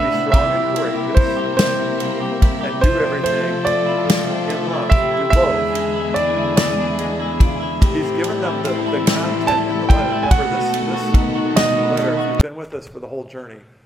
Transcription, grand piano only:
Already playing: E5
0.32 E5
1.15 C5
1.57 C5
2.81 C5
3.24 C5
3.65 D5
4.90 E5
5.30 E5
6.14 D5
6.57 D5
9.47 A5
9.89 G5
10.23 G#5
10.31 F#5
11.56 D#5

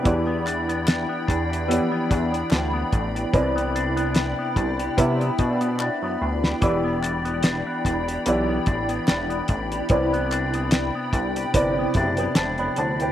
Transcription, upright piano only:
0.03 B3 E4 G4 D5
1.68 B3 E4 G4 D5
3.33 C4 E4 B4 D5
4.97 B3 E4 B4 E5
6.61 B3 E4 G4 D5
8.26 B3 E4 G4 D5
9.89 C4 E4 B4 D5
11.53 C4 E4 B4 D5
11.94 G4 E5
12.18 B4 G5
12.37 C5 A5
12.59 D5 B5
12.78 C5 A5
13.00 B4 G5

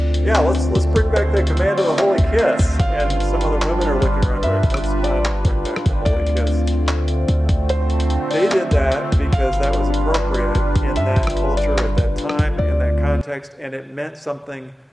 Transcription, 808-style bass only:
Already playing: D2
0.75 D2
0.96 D2
2.18 D2
2.59 D2
2.79 G1
4.02 G1
4.23 G1
4.43 G2
4.63 G1
5.14 A1
5.30 G1
5.45 G1
5.86 G1
6.06 D2
7.28 D2
7.49 D2
8.71 D2
9.12 D2
9.33 G1
10.55 G1
10.76 G1
10.96 G2
11.16 G1
11.67 A1
11.83 G1
11.98 G1
12.39 G1
12.59 D2

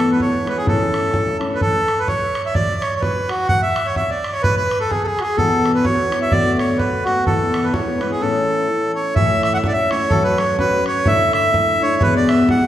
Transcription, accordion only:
Already playing: A4
0.11 B4
0.21 C#5
0.48 B4
0.58 G#4
0.68 A4
1.55 B4
1.61 A4
1.99 B4
2.08 C#5
2.46 E5
2.54 D5
2.81 C#5
2.96 C#5
3.01 B4
3.29 F#4
3.48 F#5
3.62 E5
3.86 C#5
3.96 E5
4.10 D5
4.32 C#5
4.43 B4
4.57 B4
4.80 A4
4.90 G#4
5.04 G#4 A4
5.21 F#4 G#4
5.37 A4
5.75 B4
5.84 C#5
6.22 E5
6.31 D5
6.59 C#5
6.78 B4
7.05 F#4
7.26 A4
7.64 B4
7.73 C#5
8.00 B4
8.11 G#4
8.21 A4
8.95 C#5
9.15 E5
9.43 E5
9.54 E5 F#5
9.67 D5
9.72 E5
9.91 C#5
10.10 A4
10.24 B4
10.37 C#5
10.59 B4
10.87 C#5
11.07 E5
11.34 E5
11.82 C#5
12.02 B4
12.16 D5
12.29 E5
12.50 F#5

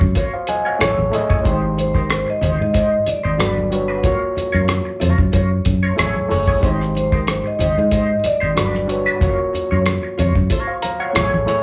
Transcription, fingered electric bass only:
0.01 F#2
0.81 A1
0.99 A1
1.30 F#1
1.46 G#1
2.43 G#1
2.60 G#2
3.07 muted fingered electric bass stroke
3.25 G#1
3.40 G1
4.04 F#1
4.37 muted fingered electric bass stroke
4.54 F#2
5.02 F2
5.19 F#2
5.34 F#2
5.66 F#2
5.99 A1
6.32 F#1
6.63 G#1
7.61 G#1
7.78 G#2
8.25 muted fingered electric bass stroke
8.42 G#1
8.58 G1
9.22 F#1
9.54 muted fingered electric bass stroke
9.72 F#2
10.19 F2
10.36 F#2
11.16 A1
11.34 A1

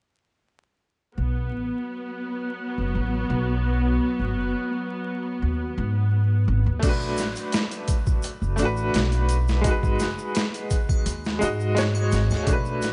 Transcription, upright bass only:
1.18 B1
1.54 A1
2.78 F#1
2.95 A1
3.30 B1
4.19 G#1
4.36 F#1
5.42 D#2
5.78 G#2
6.48 G#1
6.66 D#2
6.83 B1
7.17 A1
8.42 F#1
8.59 A1
8.94 B1
9.83 G#1
10.00 F#1
11.06 D#2
11.42 G#2
12.13 G#1
12.31 D#2
12.47 B1
12.82 A1

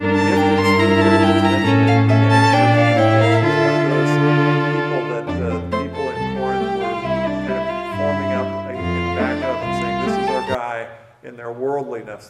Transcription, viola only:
Already playing: D4
0.79 E4
1.66 C#4
2.10 C#4
2.53 D4
2.97 E4
3.44 F4
3.90 F4
5.72 A3
6.60 A3
7.48 G3
8.35 G3
9.19 A3
10.06 A3

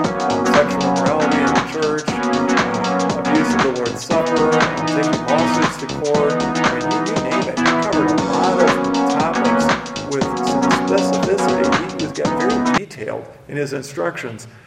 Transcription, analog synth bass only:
0.04 G#1
0.30 G#1
0.71 D#1
1.32 F#1
1.47 D#2
1.82 G#1
2.08 G#1
2.33 G#1
2.74 D#1
3.35 F#1
3.50 D#2
3.86 G#1
4.11 C#2
4.37 C#2
4.77 G#1
5.38 B1
5.54 G#1
5.89 C#2
6.15 C#2
6.40 C#2
6.81 G#1
7.93 G#1
8.18 G#1
8.43 G#1
8.84 D#1
9.45 F#1
9.60 D#2
9.96 G#1
10.21 G#1
10.47 G#1
10.87 D#1
11.48 F#1
11.64 D#2
11.99 G#1
12.25 C#2
12.50 C#2

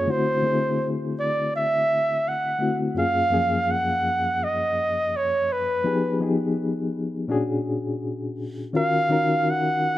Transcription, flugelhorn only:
Already playing: C#5
0.11 C5
1.20 D5
1.56 E5
2.28 F#5
2.99 F5
3.71 F#5
4.44 D#5
5.16 C#5
5.52 B4
8.77 F5
9.50 F#5

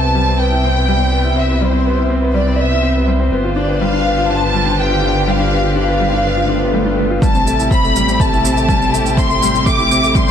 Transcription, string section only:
Already playing: C3 E4 G4 C5
3.32 D3 F4 G4
7.22 C3 A3 E4 G4

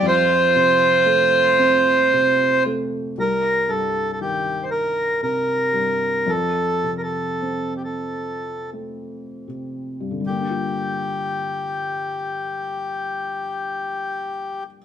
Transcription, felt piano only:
0.03 F2
0.55 C3
1.06 A3
1.59 C4
2.13 C3
2.66 A3
3.18 C2
3.68 G2
4.21 D#3
5.23 C3
5.73 G2
6.26 F2
6.84 C3
7.42 C4
8.73 A3
9.48 C3
10.00 G2
10.11 D3
10.20 G3
10.30 A#3
10.39 D4
10.49 F4

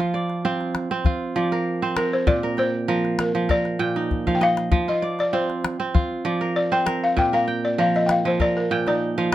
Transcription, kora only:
Already playing: F3 D#5 F5
0.00 F4
0.14 D5
0.45 C4 F4
0.91 C4
1.06 F4
1.36 F3 D5
1.52 A#4
1.82 C4 C5
1.97 A#4
2.27 A#2
2.43 A#4
2.58 G5
2.88 F3 A#4
3.35 F3
3.49 A#4
3.79 A#2 G5
3.96 D#4
4.27 F3 F5
4.41 D#5
4.72 F3
4.88 F4
5.02 D5
5.33 C4 F4
5.80 C4
5.94 F4
6.25 F3 D5
6.41 A#4
6.72 C4 C5
6.86 A#4
7.17 A#2
7.33 A#4
7.48 G5
7.78 F3 A#4
8.25 F3
8.40 A#4
8.71 A#2 G5
8.87 D#4
9.18 F3 F5

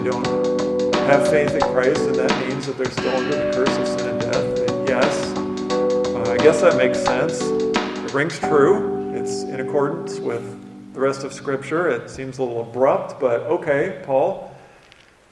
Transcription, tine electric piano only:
Already playing: E2 G3 B3 D4 F#4
0.24 E2 G3 B3 D4 F#4
0.92 E2 G3 B3 D4 F#4
1.94 E2 G3 B3 D4 F#4
2.97 E2 G3 B3 D4 F#4
3.66 E2 G3 B3 D4 F#4
4.67 E2 G3 B3 D4 F#4
5.01 E2 G3 B3 D4 F#4
5.35 E2 G3 B3 D4 F#4
5.69 E2 G3 B3 D4 F#4
6.37 E2 G3 B3 D4 F#4
7.40 E2 G3 B3 D4 F#4
8.42 G3 B3 D4 F#5

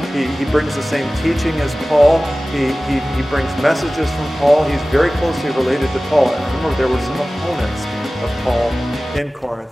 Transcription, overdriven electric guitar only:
0.01 F#3 A#3 C#4
0.24 F#3 A#3 C#4
0.46 D#3 B3 D#4
0.69 D#3 B3 D#4
0.91 D#3 B3 D#4
1.13 D#3 B3 D#4
1.36 D#3 B3 D#4
1.57 D#3 B3 D#4
1.79 D#3 B3 D#4
2.02 F#3 G#3 C#4 F#4
2.24 F#3 G#3 C#4 F#4
2.46 F#3 G#3 C#4 F#4
2.68 F#3 G#3 C#4 F#4
2.90 F#3 G#3 C#4 F#4
3.13 F#3 G#3 C#4 F#4
3.35 F#3 G#3 C#4 F#4
3.57 F#3 G#3 C#4 F#4
3.80 F#3 G#3 C#4 F#4
4.02 D#3 A#3 D#4 F#4
4.24 D#3 A#3 D#4 F#4
4.46 D#3 A#3 D#4 F#4
4.69 D#3 A#3 D#4 F#4
4.92 D#3 A#3 D#4 F#4
5.14 D#3 A#3 D#4 F#4
5.36 D#3 A#3 D#4 F#4
5.59 D#3 A#3 D#4 F#4
5.81 A#3 C#4 F#4
6.03 A#3 C#4 F#4
6.26 A#3 C#4 F#4
6.48 A#3 C#4 F#4
6.71 A#3 C#4 F#4
6.92 A#3 C#4 F#4
7.16 A#3 C#4 F#4
7.37 A#3 C#4 F#4
7.59 D#3 B3 D#4
7.82 D#3 B3 D#4
8.04 D#3 B3 D#4
8.26 D#3 B3 D#4
8.49 D#3 B3 D#4
8.71 D#3 B3 D#4
8.93 D#3 B3 D#4
9.15 F#3

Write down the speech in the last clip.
He, he brings the same teaching as Paul. He, he, he brings messages from Paul. He's very closely related to Paul. And remember, there were some opponents of Paul in Corinth.